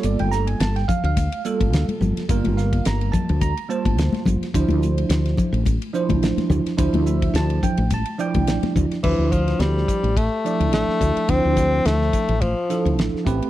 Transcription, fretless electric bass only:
X:1
M:4/4
L:1/16
Q:"Swing 16ths" 1/4=107
K:Dm
V:1 name="Fretless electric bass" clef=bass
G,,, G,,,3 G,,,2 z D,,2 z2 G,,, D,, z G,,, z | G,,, G,,,3 G,,,2 z D,,2 z2 G,,, D,, z G,,, z | D,, D,,3 D,,2 z A,,,2 z2 D,, A,,, z D,, z | D,, D,,3 D,,2 z A,,,2 z2 D,, A,,, z D,, z |
D,, D,,3 D,,2 z A,,,2 z2 D,, A,,, z D,, z | D,, D,,3 D,,2 z A,,,2 z2 D,, A,,, z A,,, z |]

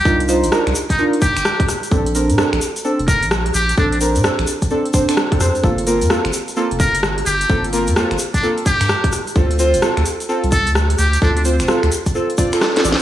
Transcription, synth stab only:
X:1
M:4/4
L:1/16
Q:"Swing 16ths" 1/4=129
K:Dphr
V:1 name="Synth stab"
[DEFB]2 [DEFc]2 [DEFB]2 z2 [DEFB] z6 z | [CDA]2 [CDB]2 [CDA]2 z2 [CDA] z6 z | [CDA]2 [CDB]2 [CDA]2 z2 [CDA] z [CDc] [CDA] z [CDA] [CDc]2 | [B,CFA]2 [B,CFB]2 [B,CFA]2 z2 [B,CFA] z6 z |
[B,CFA]2 [B,CFB]2 [B,CFA]2 z2 [B,CFA] z6 z | [CFA]2 [CFc]2 [CFA]2 z2 [CFA] z6 z | [CFA]2 [CFc]2 [CFA]2 z2 [CFA] z [CFd] [CFA] z [CFA] [CFd]2 |]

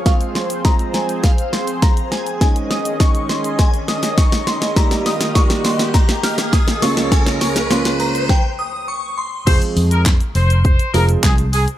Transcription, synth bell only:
X:1
M:4/4
L:1/8
Q:1/4=102
K:Fm
V:1 name="Synth bell"
f c' b a f c' b a | a e' d' c' a e' d' c' | b e' d' c' b f' e' d' | a d' c' b g e' d' c' |
z8 |]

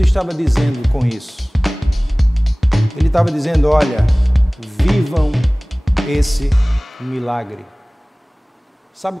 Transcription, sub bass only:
X:1
M:4/4
L:1/16
Q:"Swing 16ths" 1/4=111
K:Bmix
V:1 name="Sub bass" clef=bass
B,,,2 z2 B,, z B,, B,, z2 B,,, B,,, z C,, D,,, E,,, | A,,,3 z A,, z A,, A,, z2 A,,, A,,, z A,, B,,,2- | B,,,2 z2 B,, z B,, B,, z2 B,,, B,,, z C,, D,,, E,,, | A,,,2 z12 z2 |]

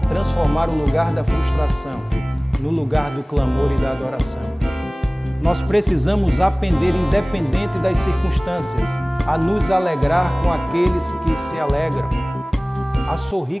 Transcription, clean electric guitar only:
X:1
M:4/4
L:1/8
Q:1/4=72
K:F
V:1 name="Clean electric guitar"
z [CEA] z [CEA] z [CEA] z [CEA] | z [CEB] z [CEB] z [CEB] z [CEB] | z [CEA] z [CEA] z [CEA] z [CEA] | z [CEB] z [CEB] z [CEB] z [CEB] |]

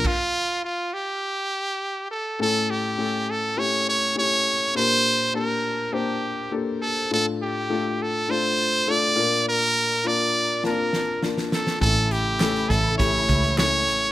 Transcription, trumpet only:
X:1
M:4/4
L:1/8
Q:1/4=102
K:Aphr
V:1 name="Trumpet"
F2 F G4 A | A G2 A ^c c c2 | c2 B2 G2 z A | A G2 A c2 d2 |
B2 d2 B2 z A | A G2 A ^c2 c2 |]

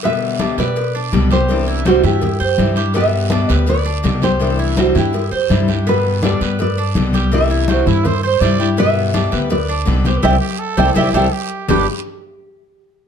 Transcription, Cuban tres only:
X:1
M:4/4
L:1/8
Q:1/4=165
K:G
V:1 name="Cuban tres"
B,2 D B2 D2 G- | G E c E2 c2 G | B,2 D B2 D2 G- | G E c E2 c2 G |
B,2 D B2 D2 G- | G E c E2 c2 G | B,2 D B2 D2 G | [EGc] z2 [EGc] [EGc] [EGc] z2 |
[G,DG] z6 z |]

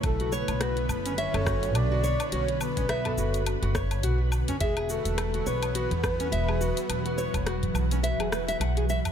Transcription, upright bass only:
X:1
M:4/4
L:1/16
Q:"Swing 16ths" 1/4=105
K:Bdor
V:1 name="Upright bass" clef=bass
B,,,3 B,,,3 F,,,3 F,,,3 B,,,3 z | B,,,3 B,,,3 F,,,3 F,,,3 B,,,3 z | E,,,3 E,,,3 B,,,3 E,,3 E,,,3 z | E,,,3 E,,,3 B,,,3 E,,,3 B,,,3 z |]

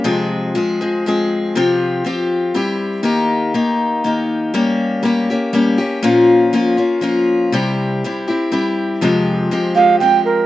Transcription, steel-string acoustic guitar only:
X:1
M:3/4
L:1/8
Q:1/4=121
K:Fm
V:1 name="Steel-string acoustic guitar"
[F,,C,F,A,CA]2 [F,A,CA] [F,A,CA] [F,A,CA]2 | [C,F,CFG]2 [F,CFG]2 [G,C=EG]2 | [E,B,EG]2 [E,B,EG]2 [E,B,EG]2 | [G,B,DG]2 [G,B,DG] [B,DG] [G,B,DG] [B,DG] |
[B,,F,B,DF]2 [F,B,DF] [B,DF] [F,B,DF]2 | [C,G,C=EG]2 [G,CEG] [CEG] [G,CEG]2 | [F,,C,F,A,CG]2 [F,A,CG] [F,A,CG] [F,A,CG]2 |]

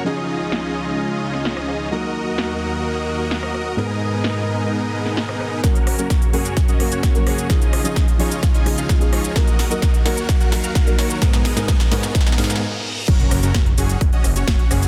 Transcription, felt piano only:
X:1
M:4/4
L:1/16
Q:1/4=129
K:Gb
V:1 name="Felt piano"
[F,DEA]16 | [G,B,EB]16 | [A,,A,CEB]16 | [G,B,DB]2 z [G,B,DB] z2 [G,B,DB] z3 [G,B,DB]3 [G,B,DB]3 |
[F,DEA]2 z [F,DEA] z2 [F,DEA] z3 [F,DEA]3 [F,DEA]3 | [G,B,EB]2 z [G,B,EB] z2 [G,B,EB] z3 [G,B,EB]3 [G,B,EB]3 | [A,,A,CEB]2 z [A,,A,CEB] z2 [A,,A,CEB] z3 [A,,A,CEB]2 z4 | z16 |]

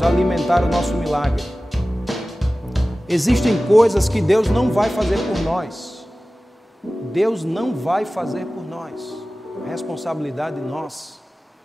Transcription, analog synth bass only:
X:1
M:4/4
L:1/16
Q:"Swing 16ths" 1/4=88
K:Bphr
V:1 name="Analog synth bass" clef=bass
B,,,2 z A,,,3 A,,, A,,, z B,,, B,,,2 z2 B,,, B,,, | B,,, z B,, B,,3 G,, G,,2 z A,, B,, B,,, B,,, z G,,, | z16 | z16 |]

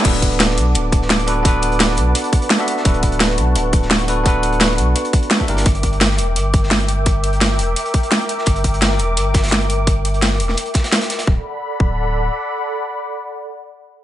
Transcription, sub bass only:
X:1
M:4/4
L:1/8
Q:1/4=171
K:D
V:1 name="Sub bass" clef=bass
D,,,3 B,,, D,,,4- | D,,,3 B,,, z4 | D,,,3 B,,, D,,,4- | D,,,3 B,,, z3 G,,, |
G,,,3 E,,, G,,,4- | G,,,3 E,,, z4 | G,,,3 E,,, G,,,4- | G,,,3 E,,, z4 |
D,,, z2 D,,,3 z2 | z8 |]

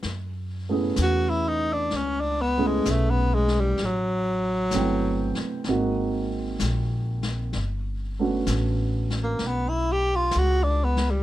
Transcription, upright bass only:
X:1
M:4/4
L:1/8
Q:"Swing" 1/4=64
K:F#m
V:1 name="Upright bass" clef=bass
F,,2 E,,2 C,,2 B,,,2 | A,,,2 =G,,, z ^G,,,2 ^A,,,2 | =G,,,2 A,,,2 B,,,2 C,,2 |]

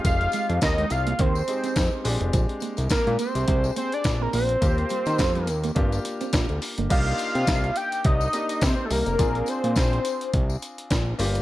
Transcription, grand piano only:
X:1
M:4/4
L:1/8
Q:"Swing 16ths" 1/4=105
K:Bbmix
V:1 name="Grand piano"
[A,CEG]4- [A,CEG] [A,CEG]2 [A,CDG]- | [A,CDG]6- [A,CDG] z | [B,CFG]4 [B,DFG]4 | [B,DEG]4- [B,DEG] [B,DEG]3 |
[CDFA]6- [CDFA] [B,DFG] |]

